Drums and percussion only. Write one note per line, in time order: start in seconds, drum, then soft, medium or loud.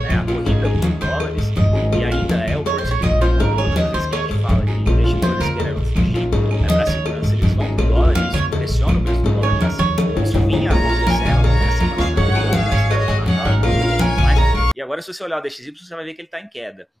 0.10 cowbell medium
0.10 high conga medium
0.10 short guiro medium
0.10 claves medium
0.28 cowbell medium
0.28 high conga soft
0.28 short guiro medium
0.46 cowbell loud
0.46 high conga soft
0.46 long guiro medium
0.65 high conga soft
0.65 claves medium
0.82 cowbell medium
0.82 high conga medium
0.82 short guiro medium
1.01 cowbell medium
1.01 high conga soft
1.01 short guiro medium
1.20 cowbell loud
1.20 high conga soft
1.20 long guiro medium
1.20 claves medium
1.38 cowbell medium
1.38 high conga soft
1.56 cowbell medium
1.56 high conga medium
1.56 short guiro medium
1.75 high conga soft
1.75 short guiro medium
1.93 cowbell loud
1.93 high conga soft
1.93 long guiro medium
1.93 claves medium
2.11 high conga soft
2.29 cowbell medium
2.29 high conga medium
2.29 short guiro medium
2.47 cowbell medium
2.47 high conga soft
2.47 low conga medium
2.47 short guiro medium
2.47 claves medium
2.66 cowbell loud
2.66 high conga soft
2.66 long guiro medium
2.85 high conga soft
3.02 cowbell medium
3.02 high conga medium
3.02 short guiro medium
3.02 claves medium
3.21 cowbell medium
3.21 high conga soft
3.21 short guiro medium
3.39 cowbell loud
3.39 high conga soft
3.39 long guiro medium
3.58 high conga soft
3.58 claves medium
3.76 cowbell medium
3.76 high conga medium
3.76 short guiro medium
3.93 cowbell medium
3.93 high conga soft
3.93 short guiro medium
4.12 cowbell loud
4.12 high conga soft
4.12 long guiro medium
4.12 claves medium
4.31 cowbell medium
4.31 high conga soft
4.49 cowbell medium
4.49 high conga medium
4.49 short guiro medium
4.67 high conga soft
4.67 short guiro medium
4.85 cowbell loud
4.85 high conga soft
4.85 long guiro medium
4.85 claves medium
5.05 high conga soft
5.22 cowbell medium
5.22 high conga medium
5.22 short guiro medium
5.41 cowbell medium
5.41 high conga soft
5.41 low conga medium
5.41 short guiro medium
5.41 claves medium
5.59 cowbell loud
5.59 high conga soft
5.59 low conga medium
5.59 long guiro medium
5.79 high conga soft
5.96 cowbell medium
5.96 high conga medium
5.96 short guiro medium
5.96 claves medium
6.14 cowbell medium
6.14 high conga soft
6.14 short guiro medium
6.33 cowbell loud
6.33 high conga soft
6.33 long guiro medium
6.51 high conga soft
6.51 claves medium
6.69 cowbell medium
6.69 high conga medium
6.69 short guiro medium
6.87 cowbell medium
6.87 high conga soft
6.87 short guiro medium
7.06 cowbell loud
7.06 high conga soft
7.06 long guiro medium
7.06 claves medium
7.24 cowbell medium
7.24 high conga soft
7.42 cowbell medium
7.42 high conga medium
7.42 short guiro medium
7.61 high conga soft
7.61 short guiro medium
7.78 cowbell loud
7.78 high conga soft
7.78 long guiro medium
7.78 claves medium
7.98 high conga soft
8.15 cowbell medium
8.15 high conga medium
8.15 short guiro medium
8.34 cowbell medium
8.34 high conga soft
8.34 low conga medium
8.34 short guiro medium
8.34 claves medium
8.51 cowbell loud
8.51 high conga soft
8.51 low conga medium
8.51 long guiro medium
8.69 high conga soft
8.88 cowbell medium
8.88 high conga medium
8.88 short guiro medium
8.88 claves medium
9.06 cowbell medium
9.06 high conga soft
9.06 short guiro medium
9.24 cowbell loud
9.24 high conga soft
9.24 long guiro medium
9.42 high conga soft
9.42 claves medium
9.61 cowbell medium
9.61 high conga loud
9.61 short guiro medium
9.79 cowbell medium
9.79 high conga medium
9.79 short guiro medium
9.98 cowbell loud
9.98 high bongo medium
9.98 high conga medium
9.98 long guiro medium
9.98 claves medium
10.17 cowbell medium
10.17 low bongo loud
10.34 cowbell medium
10.34 low bongo loud
10.34 low conga medium
10.34 short guiro medium
10.53 low bongo loud
10.53 low conga medium
10.53 short guiro medium
10.70 cowbell loud
10.70 high conga soft
10.70 long guiro medium
10.70 claves medium
10.89 high conga soft
11.07 cowbell medium
11.07 high conga loud
11.07 short guiro medium
11.26 cowbell medium
11.26 high conga soft
11.26 low conga medium
11.26 short guiro medium
11.26 claves medium
11.44 cowbell loud
11.44 high conga soft
11.44 low conga medium
11.44 long guiro medium
11.62 high conga soft
11.80 cowbell medium
11.80 high conga medium
11.80 short guiro medium
11.80 claves medium
11.98 cowbell medium
11.98 high conga soft
11.98 short guiro medium
12.17 cowbell loud
12.17 high conga soft
12.35 high conga soft
12.35 claves medium
12.53 cowbell medium
12.53 high conga loud
12.53 short guiro medium
12.72 cowbell medium
12.72 high conga soft
12.72 short guiro medium
12.90 cowbell loud
12.90 high conga soft
12.90 long guiro medium
12.90 claves medium
13.09 cowbell medium
13.09 high conga soft
13.26 cowbell medium
13.26 high conga medium
13.26 short guiro medium
13.45 high conga soft
13.45 short guiro medium
13.63 cowbell loud
13.63 high conga soft
13.63 long guiro medium
13.63 claves medium
13.82 high conga soft
13.99 cowbell medium
13.99 high conga medium
13.99 short guiro medium
14.17 cowbell medium
14.17 high conga soft
14.17 low conga medium
14.17 short guiro medium
14.17 claves medium
14.36 cowbell loud
14.36 high conga soft
14.36 low conga medium
14.36 long guiro medium
14.54 high conga soft